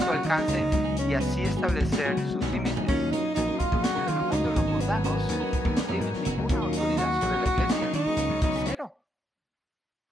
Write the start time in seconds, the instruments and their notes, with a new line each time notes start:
Already playing: tine electric piano F#3 A#3 C#4 F4
0.00 tenor saxophone F#4, muted clean electric guitar stroke, muted slap bass stroke, snare
0.12 slap bass C#3, clean electric guitar F#3 C#4 F4 A#4
0.23 slap bass D#3, tenor saxophone D#4, muted clean electric guitar stroke, closed hi-hat
0.36 tine electric piano F#3 A#3 C#4 G#4, muted slap bass stroke, snare
0.48 slap bass C#2, clean electric guitar F#3 C#4 F4 A#4, closed hi-hat
0.60 slap bass C#2, muted clean electric guitar stroke
0.72 slap bass C#2, tine electric piano F#3 G#3 B3 D#4, muted clean electric guitar stroke, kick, closed hi-hat
0.84 clean electric guitar B3 D#4 G#4
0.97 tenor saxophone C#4, closed hi-hat
1.08 muted clean electric guitar stroke
1.19 clean electric guitar F#3 B3 D#4 G#4, tine electric piano F#3 G#3 B3 C#4, tenor saxophone B3, closed hi-hat
1.33 muted clean electric guitar stroke
1.43 slap bass G#1, closed hi-hat
1.56 tine electric piano F#3 G#3 B3 F#4, clean electric guitar B3 D#4 G#4
1.69 muted clean electric guitar stroke, muted slap bass stroke, kick, closed hi-hat
1.81 slap bass G#1, muted clean electric guitar stroke, kick
1.92 muted slap bass stroke, muted clean electric guitar stroke, snare, closed hi-hat
2.05 slap bass A#2, tine electric piano F#3 G#3 B3 F#4, clean electric guitar F#3 B3 D#4 G#4
2.17 slap bass C#3, muted clean electric guitar stroke, closed hi-hat
2.30 muted slap bass stroke
2.41 slap bass B1, clean electric guitar F#3 B3 D#4 G#4, snare
2.53 slap bass B1, tine electric piano F#3 G#3 B3 D#4, muted clean electric guitar stroke, mid tom
2.65 muted clean electric guitar stroke, snare
2.76 clean electric guitar B3 D#4 G#4, floor tom
2.87 slap bass D#2, tine electric piano F#3 A#3 C#4 F4, clean electric guitar F#3 C#4 F4 A#4, tenor saxophone C#4, string section D#4 C#5 D#5 F5, kick, closed hi-hat
3.02 muted clean electric guitar stroke
3.12 clean electric guitar F#3 C#4 F4 A#4, tenor saxophone D#4, closed hi-hat
3.24 muted clean electric guitar stroke
3.34 slap bass A#1, tine electric piano F#3 A#3 C#4 F#4, tenor saxophone D#4, closed hi-hat
3.48 clean electric guitar C#4 F4 A#4
3.58 tenor saxophone F4, muted clean electric guitar stroke, muted slap bass stroke, kick, closed hi-hat
3.72 slap bass A#1, tine electric piano F#3 A#3 C#4 G#4, muted clean electric guitar stroke, kick
3.83 tenor saxophone F#4, muted clean electric guitar stroke, muted slap bass stroke, snare, closed hi-hat
3.95 slap bass C#3, clean electric guitar F#3 C#4 F4 A#4
4.07 slap bass D#3, tenor saxophone F4, muted clean electric guitar stroke, closed hi-hat
4.19 tine electric piano F#3 A#3 C#4 F#4, muted slap bass stroke
4.31 slap bass C#2, clean electric guitar F#3 C#4 F4 A#4, tenor saxophone D#4, closed hi-hat
4.44 slap bass C#2, muted clean electric guitar stroke
4.55 slap bass G#1, tine electric piano F#3 A#3 B3 C#4, string section F#3 G#5 A#5, muted clean electric guitar stroke, kick, closed hi-hat
4.68 clean electric guitar C#4 F#4 A#4
4.80 tenor saxophone B3, closed hi-hat
4.93 muted clean electric guitar stroke
5.04 tine electric piano F#3 B3 C#4 A#4, clean electric guitar B3 C#4 F#4 A#4, tenor saxophone B3, closed hi-hat
5.29 slap bass D#2, closed hi-hat
5.40 tine electric piano F#3 B3 D#4 A#4, clean electric guitar C#4 F#4 A#4
5.53 muted slap bass stroke, muted clean electric guitar stroke, kick, closed hi-hat
5.65 slap bass D#2, muted clean electric guitar stroke, kick
5.77 muted clean electric guitar stroke, muted slap bass stroke, snare, closed hi-hat
5.89 slap bass F2, tine electric piano F#3 B3 D#4 A#4, clean electric guitar B3 C#4 F#4 A#4
6.00 slap bass G#2, muted clean electric guitar stroke, closed hi-hat
6.14 muted slap bass stroke, snare
6.25 slap bass F#1, clean electric guitar B3 C#4 F#4 A#4, closed hi-hat
6.38 slap bass C#2, tine electric piano F#3 A#3 B3 D#4, muted clean electric guitar stroke
6.49 slap bass D#2, tine electric piano F#3 A#3 C#4 F4, string section D#5 F5 C#6, muted clean electric guitar stroke, kick, closed hi-hat
6.62 clean electric guitar C#4 F4 A#4
6.73 tenor saxophone D#4, closed hi-hat
6.85 muted clean electric guitar stroke
6.97 clean electric guitar F#3 C#4 F4 A#4, tenor saxophone F#4, closed hi-hat
7.10 muted clean electric guitar stroke
7.21 slap bass A#1, tine electric piano F#3 A#3 C#4 F#4, closed hi-hat
7.34 clean electric guitar C#4 F4 A#4
7.45 tenor saxophone F#4, muted clean electric guitar stroke, muted slap bass stroke, kick, closed hi-hat
7.57 slap bass A#1, tine electric piano F#3 A#3 C#4 F4, muted clean electric guitar stroke, kick
7.69 tenor saxophone D#4, muted slap bass stroke, muted clean electric guitar stroke, snare, closed hi-hat
7.81 slap bass C#3, clean electric guitar F#3 C#4 F4 A#4
7.93 slap bass D#3, tenor saxophone D#4, muted clean electric guitar stroke, closed hi-hat
8.06 tine electric piano F#3 A#3 C#4 G#4, muted slap bass stroke
8.17 slap bass C#2, clean electric guitar F#3 C#4 F4 A#4, closed hi-hat
8.29 slap bass C#2, muted clean electric guitar stroke
8.41 slap bass C#2, tine electric piano F#3 G#3 B3 D#4, tenor saxophone D#4, string section B5, muted clean electric guitar stroke, kick, closed hi-hat
8.56 clean electric guitar B3 D#4 G#4
8.66 tenor saxophone C#4, closed hi-hat